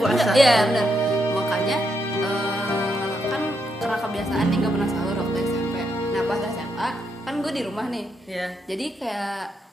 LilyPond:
<<
  \new Staff \with { instrumentName = "Soft synth lead" } { \time 4/4 \key bes \minor \tempo 4 = 51 ees''2. r4 | bes'1 | }
  \new Staff \with { instrumentName = "String section" } { \time 4/4 \key bes \minor << { <bes ees' g' g''>1 | <des' aes' bes' f''>1 | } \\ { bes'2 c''2 | r1 | } >> }
  \new Staff \with { instrumentName = "Grand piano" } { \time 4/4 \key bes \minor bes,8 g8 g'8 g8 g'8 <g f''>8 <g' ees''>8 <bes' f''>8 | <bes,, f, des bes f' aes'>1 | }
  \new Staff \with { instrumentName = "Steel-string acoustic guitar" } { \time 4/4 \key bes \minor <bes, g'>8 bes8 ees'8 g'8 ees'8 g'8 ees'8 g'8 | <bes, f aes des' aes'>1 | }
>>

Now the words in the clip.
puasa. Iya benar. Makanya eh kan karena kebiasaan nih nggak pernah sahur waktu SMP nah pas SMA kan gue di rumah nih ya jadi kayak